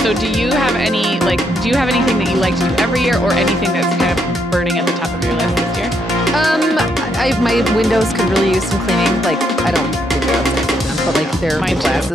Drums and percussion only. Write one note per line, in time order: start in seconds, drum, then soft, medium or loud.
0.08 snare medium
0.16 kick medium
0.16 closed hi-hat medium
0.16 open hi-hat medium
0.25 snare soft
0.34 kick loud
0.34 closed hi-hat medium
0.34 closed hi-hat loud
0.51 closed hi-hat medium
0.51 open hi-hat medium
0.69 snare loud
0.69 closed hi-hat medium
0.78 closed hi-hat soft
0.86 closed hi-hat medium
0.86 open hi-hat medium
0.95 snare soft
1.03 closed hi-hat medium
1.12 snare soft
1.21 closed hi-hat medium
1.30 kick loud
1.38 snare loud
1.38 closed hi-hat medium
1.38 closed hi-hat loud
1.56 kick medium
1.56 closed hi-hat medium
1.56 open hi-hat medium
1.73 kick loud
1.73 closed hi-hat medium
1.82 snare soft
1.91 snare soft
1.91 closed hi-hat medium
2.00 snare medium
2.07 snare loud
2.07 closed hi-hat loud
2.07 closed hi-hat medium
2.25 kick medium
2.25 snare loud
2.25 closed hi-hat medium
2.25 open hi-hat medium
2.34 snare loud
2.34 closed hi-hat medium
2.43 kick loud
2.43 closed hi-hat medium
2.52 snare soft
2.61 closed hi-hat medium
2.69 kick loud
2.69 snare soft
2.78 snare loud
2.78 closed hi-hat medium
2.86 snare medium
2.95 kick medium
2.95 closed hi-hat medium
2.95 open hi-hat medium
3.04 snare soft
3.13 kick loud
3.13 closed hi-hat medium
3.30 closed hi-hat medium
3.30 open hi-hat medium
3.47 snare loud
3.47 closed hi-hat medium
3.56 closed hi-hat soft
3.65 closed hi-hat medium
3.65 open hi-hat medium
3.74 snare soft
3.82 closed hi-hat medium
3.91 snare soft
4.00 snare loud
4.00 closed hi-hat medium
4.09 kick loud
4.09 snare loud
4.09 closed hi-hat medium
4.17 snare loud
4.17 closed hi-hat medium
4.35 kick medium
4.35 closed hi-hat medium
4.35 open hi-hat medium
4.52 kick loud
4.52 closed hi-hat medium
4.70 closed hi-hat medium
4.78 snare soft
4.87 snare loud
4.87 closed hi-hat medium
4.96 snare soft
5.05 kick medium
5.05 closed hi-hat medium
5.05 open hi-hat medium
5.22 kick loud
5.22 closed hi-hat medium
5.31 snare soft
5.39 closed hi-hat medium
5.48 kick loud
5.48 snare medium
5.57 snare loud
5.57 closed hi-hat medium
5.66 snare soft
5.74 kick medium
5.74 closed hi-hat medium
5.74 open hi-hat medium
5.83 snare soft
5.91 kick loud
5.91 closed hi-hat loud
5.91 closed hi-hat medium
6.09 closed hi-hat medium
6.09 open hi-hat medium
6.27 snare loud
6.27 closed hi-hat medium
6.36 closed hi-hat soft
6.44 closed hi-hat medium
6.44 open hi-hat medium
6.53 snare soft
6.62 closed hi-hat medium
6.71 snare soft
6.79 closed hi-hat medium
6.88 kick loud
6.96 snare loud
6.96 closed hi-hat medium
7.14 kick medium
7.14 closed hi-hat medium
7.14 open hi-hat medium
7.32 kick loud
7.32 closed hi-hat medium
7.40 snare soft
7.49 snare soft
7.49 closed hi-hat medium
7.57 snare medium
7.66 snare loud
7.66 closed hi-hat medium
7.84 kick medium
7.84 snare loud
7.84 closed hi-hat medium
7.84 open hi-hat medium
7.92 snare loud
7.92 closed hi-hat medium
8.01 kick loud
8.01 closed hi-hat medium
8.10 snare soft
8.19 closed hi-hat medium
8.27 kick loud
8.27 snare medium
8.36 snare loud
8.36 closed hi-hat loud
8.36 closed hi-hat medium
8.45 snare soft
8.53 kick medium
8.53 closed hi-hat medium
8.53 open hi-hat medium
8.62 snare soft
8.71 kick loud
8.71 closed hi-hat medium
8.71 closed hi-hat loud
8.88 closed hi-hat medium
8.88 open hi-hat medium
9.06 snare loud
9.06 closed hi-hat medium
9.14 closed hi-hat soft
9.23 closed hi-hat medium
9.23 open hi-hat medium
9.32 snare soft
9.41 snare loud
9.41 closed hi-hat medium
9.41 closed hi-hat loud
9.50 snare soft
9.58 closed hi-hat medium
9.67 kick loud
9.67 snare medium
9.67 closed hi-hat soft
9.75 snare loud
9.75 closed hi-hat medium
9.75 closed hi-hat loud
9.84 snare soft
9.93 kick medium
9.93 closed hi-hat medium
9.93 open hi-hat medium
10.10 kick loud
10.10 snare medium
10.10 closed hi-hat medium
10.10 closed hi-hat loud
10.20 snare soft
10.22 snare medium
10.28 snare loud
10.28 closed hi-hat medium
10.34 snare medium
10.34 closed hi-hat medium
10.37 snare loud
10.45 snare loud
10.45 snare medium
10.45 closed hi-hat loud
10.45 closed hi-hat medium
10.54 snare soft
10.54 closed hi-hat soft
10.57 snare medium
10.63 kick medium
10.63 closed hi-hat medium
10.63 open hi-hat medium
10.69 snare loud
10.69 closed hi-hat soft
10.72 snare loud
10.72 closed hi-hat medium
10.80 kick loud
10.80 closed hi-hat medium
10.80 crash loud
10.89 snare soft
10.97 closed hi-hat medium
11.06 snare medium
11.15 snare loud
11.15 closed hi-hat medium
11.15 closed hi-hat loud
11.24 snare soft
11.33 kick loud
11.33 closed hi-hat medium
11.33 open hi-hat medium
11.50 closed hi-hat loud
11.50 closed hi-hat medium
11.68 kick loud
11.68 snare loud
11.68 closed hi-hat medium
11.76 snare loud
11.76 closed hi-hat medium
11.84 snare loud
11.84 closed hi-hat medium
11.84 closed hi-hat loud
11.93 snare loud
11.93 closed hi-hat medium
12.02 closed hi-hat medium
12.02 open hi-hat medium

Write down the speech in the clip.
So, do you have any like do you have anything that you like to do every year, or anything that's kind of burning at the top of your list this year? Um, I, I my windows could really use some cleaning. Like I don't clean the outsides of them, but like know. they're the glass too.